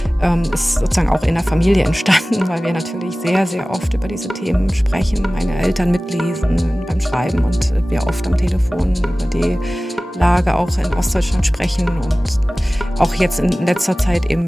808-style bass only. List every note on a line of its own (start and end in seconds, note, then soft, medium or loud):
0.00 0.75 D1 loud
0.76 0.90 D1 loud
0.99 1.14 D1 medium
1.23 1.94 A1 medium
4.53 4.68 G1 loud
4.78 4.92 G1 medium
5.01 5.95 D1 medium
6.43 6.57 G1 loud
7.37 8.31 A#1 medium
8.32 8.46 A#1 medium
8.56 8.70 A#1 medium
8.79 9.73 F1 medium
10.21 10.35 A#1 loud
10.91 11.14 F1 medium
11.15 11.29 F1 medium
11.31 12.09 G1 medium
12.10 12.24 G1 loud
12.34 12.48 G1 medium
12.57 13.51 D1 medium
13.99 14.13 G1 medium